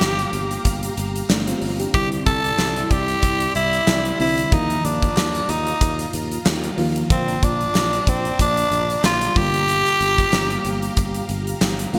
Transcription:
Already playing: D3 G3 A#3 F4 G4 F5 A#5
0.01 G1, snare, clap, tambourine
0.19 closed hi-hat
0.33 G1, closed hi-hat
0.51 closed hi-hat
0.65 G1, kick, closed hi-hat
0.83 closed hi-hat
0.97 G1, closed hi-hat
1.16 closed hi-hat
1.30 G1 A3 D4, snare, clap, tambourine
1.47 C4 F4, closed hi-hat
1.62 G1, open hi-hat
1.80 D4 G4, closed hi-hat
1.94 C2 D3 G3 C4 E4 G4 D5 C6, kick, closed hi-hat
2.12 closed hi-hat
2.26 C2 A4, kick, closed hi-hat
2.44 closed hi-hat
2.59 C2, snare, clap, tambourine
2.76 closed hi-hat
2.85 A4
2.91 C2 G4, kick, closed hi-hat
3.08 closed hi-hat
3.22 C2, kick, closed hi-hat
3.40 closed hi-hat
3.55 C2 E4, closed hi-hat
3.73 closed hi-hat
3.87 C2, snare, clap, tambourine
4.05 closed hi-hat
4.19 C2 D3 G3 C4 E4, open hi-hat
4.38 closed hi-hat
4.52 D#2 D#3 F3 A#3 D#4 F4 F5 A#5, kick, closed hi-hat
4.70 closed hi-hat
4.85 D#2 D4, closed hi-hat
5.02 kick, closed hi-hat
5.17 D#2, snare, clap, tambourine
5.35 closed hi-hat
5.49 D#2 D#4, closed hi-hat
5.67 closed hi-hat
5.81 D#2, kick, closed hi-hat
5.99 closed hi-hat
6.13 D#2, closed hi-hat
6.31 closed hi-hat
6.46 D#2, snare, clap, tambourine
6.64 closed hi-hat
6.77 D#2 D#3 F3 A#3 F4, open hi-hat
6.96 closed hi-hat
7.10 A#1 D3 F3 A#3 C4 F4 D5 A#5, kick, closed hi-hat
7.28 closed hi-hat
7.43 A#1 D4, kick, closed hi-hat
7.61 closed hi-hat
7.75 A#1, snare, clap, tambourine
7.93 closed hi-hat
8.07 A#1 C4, kick, closed hi-hat
8.25 closed hi-hat
8.39 A#1 D4, kick, closed hi-hat
8.57 closed hi-hat
8.71 A#1, closed hi-hat
8.90 closed hi-hat
9.04 A#1 F4, snare, clap, tambourine
9.21 closed hi-hat
9.35 G1 D3 G3 A#3 F4 G4 F5, kick, open hi-hat
9.54 closed hi-hat
9.68 closed hi-hat
9.86 closed hi-hat
10.01 G1, closed hi-hat
10.18 kick, closed hi-hat
10.33 G1, snare, clap, tambourine
10.50 closed hi-hat
10.65 G1, closed hi-hat
10.82 closed hi-hat
10.97 G1, kick, closed hi-hat
11.14 closed hi-hat
11.29 G1, closed hi-hat
11.47 closed hi-hat
11.61 G1, snare, clap, tambourine
11.79 closed hi-hat
11.93 G1 D3 G3 A#3 F4, open hi-hat

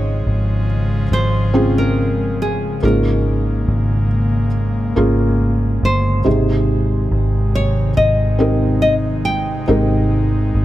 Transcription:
Already playing: G#1 G#2 C#3 F3 G#3 C#4 F4 G4 G#4 C5 C#5
0.27 G#1
1.12 G#1 C5
1.54 C4 C#4 F4 G#4
1.78 A#4
2.42 G#4
2.82 G#1 G#2 G#3 A#3 C#4 F4 G#4 A#4
3.68 G#1
4.96 G#1 A#3 C#4 F4 G#4
5.83 G1 C5
6.24 G#1 G#2 C3 D#3 D#4 G4 G#4
7.11 G#1
7.55 C#5
7.97 G#1 D#5
8.39 C4 D#4 G4 A#4
8.82 D#5
9.25 G5
9.68 G#1 G#2 C4 D#4 G4 A#4
10.55 G#1

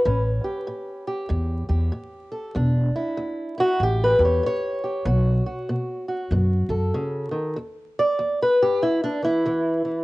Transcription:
Already playing: B4
0.05 A1 A2 C#4
0.44 G4
0.67 A2
1.07 G4
1.29 E2 A2
1.69 E2 G4
1.92 A2
2.32 A4
2.55 E1 E2 D4
2.96 E4
3.17 E2
3.58 E4 F#4
3.80 A1 A2 G4
4.04 B4
4.19 E2 G4
4.25 C#5
4.43 A2 C#5
4.84 G4
5.05 B1 B2 F#4
5.46 F#4
5.69 B2
6.08 F#4
6.31 F#2 B2
6.69 F#2 A4
6.94 C#3
7.31 D#3
7.56 E2
7.99 D5
8.19 E2
8.42 B4
8.62 G4
8.82 E2 E4
9.04 D4
9.22 E3 E4
9.46 E2 E3
9.85 E3

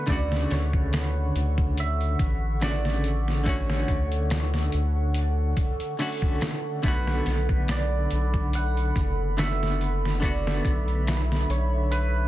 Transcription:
Already playing: A4 B4 F#5 C#6
0.07 D2 C#3 D3 A3 D5, kick, closed hi-hat
0.12 F#4
0.32 snare
0.50 D2 C#5, snare, closed hi-hat
0.73 kick
0.93 snare, closed hi-hat
1.36 D2, closed hi-hat
1.58 kick
1.77 E5, closed hi-hat
2.01 closed hi-hat
2.19 A1, kick, closed hi-hat
2.61 C#3 D3 A3 F#4 D5, snare, closed hi-hat
2.85 snare
3.04 closed hi-hat
3.28 snare
3.44 D3 A3 C#4 C#5, kick, closed hi-hat
3.49 F#4
3.70 snare
3.88 D2, kick, closed hi-hat
4.12 closed hi-hat
4.30 snare, closed hi-hat
4.54 snare
4.72 D2, closed hi-hat
5.14 closed hi-hat
5.57 kick, closed hi-hat
5.80 closed hi-hat
5.99 D3 A3 C#4 F#4, open hi-hat
6.22 kick
6.41 snare, closed hi-hat
6.83 B1 D3 A3 B3 B5, kick, closed hi-hat
6.87 F#4 B4
7.07 snare
7.26 B1, snare, closed hi-hat
7.49 kick
7.68 D5, snare, closed hi-hat
8.11 B1, closed hi-hat
8.34 kick
8.53 F#5, closed hi-hat
8.77 closed hi-hat
8.96 F#1, kick, closed hi-hat
9.37 D3 A3 B3 F#4 E5, snare, closed hi-hat
9.63 snare
9.81 closed hi-hat
10.05 snare
10.20 D3 A3 B3 D5 E5, kick, closed hi-hat
10.25 F#4
10.47 snare
10.65 B1, kick, closed hi-hat
10.88 closed hi-hat
11.07 snare, closed hi-hat
11.32 snare
11.49 B1 C#5, closed hi-hat
11.91 B4, closed hi-hat

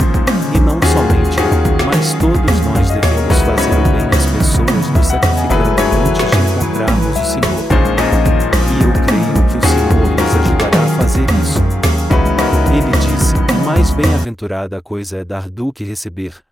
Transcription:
Already playing: A#2 F3 G#3 A#3 C#4 D#4 G#4 C5
0.00 kick, low conga, shaker
0.14 kick, shaker
0.27 cross-stick, mid tom, open hi-hat, shaker
0.42 shaker
0.55 A#1, kick, high conga, shaker
0.69 shaker
0.82 D#2 D#3 F#3 C#4 F4 F#4 G#4 F5, cross-stick, open hi-hat, high conga, low conga, shaker
0.97 shaker
1.10 D#2, kick, low conga, shaker
1.25 high conga, shaker
1.37 D#3 C#4 F4 F#4 G#4, cross-stick, open hi-hat, high conga, shaker
1.52 D#2, shaker
1.65 kick, low conga, shaker
1.79 snare, shaker
1.92 D#3, cross-stick, snare, open hi-hat, high conga, shaker
2.07 shaker
2.20 kick, low conga, shaker
2.35 kick, shaker
2.48 D#2, cross-stick, mid tom, open hi-hat, shaker
2.62 shaker
2.75 F#2 F5, kick, high conga, shaker
2.90 D#5, shaker
3.03 D#2 C#5, snare, open hi-hat, high conga, low conga, shaker
3.17 A#4, shaker
3.30 C#2 C#3 E3 B3 C#4 D#4 E4 F#4 B4 D#5, kick, low conga, shaker
3.45 high conga, shaker
3.57 C#3 C#4 D#4 E4 F#4 C#5, cross-stick, open hi-hat, high conga, shaker
3.72 C#2, shaker
3.85 kick, low conga, shaker
3.99 shaker
4.12 C#2, cross-stick, open hi-hat, high conga, shaker
4.27 shaker
4.40 kick, low conga, shaker
4.55 kick, shaker
4.68 cross-stick, mid tom, open hi-hat, shaker
4.82 shaker
4.95 C#2 E5, kick, high conga, shaker
5.10 F#5, shaker
5.23 E2, cross-stick, open hi-hat, high conga, low conga, shaker
5.37 G#5, shaker
5.49 F#1 F#3 A3 E4 G#4 A4 B4 G#5, low conga, shaker
5.65 high conga, shaker
5.77 F#3 E4 G#4 A4 C#5, cross-stick, open hi-hat, high conga, shaker
5.92 F#1, shaker
6.05 low conga, shaker
6.19 snare, shaker
6.32 F#2, cross-stick, snare, open hi-hat, high conga, shaker
6.47 shaker
6.60 low conga, shaker
6.75 shaker
6.88 A1, cross-stick, mid tom, open hi-hat, shaker
7.02 shaker
7.15 C#2 E5, high conga, shaker
7.30 shaker
7.43 A1, cross-stick, snare, open hi-hat, high conga, low conga, shaker
7.57 shaker
7.70 A#1 A#2 F3 G#3 A#3 C#4 D#4 G#4 C5, kick, low conga, shaker
7.85 high conga, shaker
7.97 A#2 F3 C#4 D#4 G#4 D#5, cross-stick, open hi-hat, high conga, shaker
8.12 A#1, shaker
8.26 kick, low conga, shaker
8.40 shaker
8.53 A#1, cross-stick, open hi-hat, high conga, shaker
8.67 shaker
8.81 kick, low conga, shaker
8.95 kick, shaker
9.08 cross-stick, mid tom, open hi-hat, shaker
9.22 shaker
9.36 A#1, kick, high conga, shaker
9.50 shaker
9.63 D#2 D#3 F#3 C#4 F4 F#4 G#4 F5, cross-stick, open hi-hat, high conga, low conga, shaker
9.77 shaker
9.91 D#2, kick, low conga, shaker
10.05 high conga, shaker
10.18 D#3 C#4 F4 F#4 A#4, cross-stick, open hi-hat, high conga, shaker
10.32 D#2, shaker
10.45 kick, low conga, shaker
10.60 snare, shaker
10.73 D#3, cross-stick, snare, open hi-hat, high conga, shaker
10.88 shaker
11.01 kick, low conga, shaker
11.15 kick, shaker
11.28 D#2, cross-stick, mid tom, open hi-hat, shaker
11.43 shaker
11.56 F#2, kick, high conga, shaker
11.70 shaker
11.83 D#2, snare, open hi-hat, high conga, low conga, shaker
11.98 shaker
12.10 C#2 C#3 E3 B3 C#4 D#4 E4 F#4 B4 D#5, kick, low conga, shaker
12.25 high conga, shaker
12.38 C#3 C#4 D#4 E4 F#4 A#4, cross-stick, open hi-hat, high conga, shaker
12.53 C#2, shaker
12.66 kick, low conga, shaker
12.81 shaker
12.93 C#2, cross-stick, open hi-hat, high conga, shaker
13.08 shaker
13.21 kick, low conga, shaker
13.35 kick, shaker
13.49 cross-stick, mid tom, open hi-hat, shaker
13.63 shaker
13.76 C#2, kick, high conga, shaker
13.91 shaker
14.04 E2, cross-stick, open hi-hat, high conga, low conga, shaker
14.18 shaker

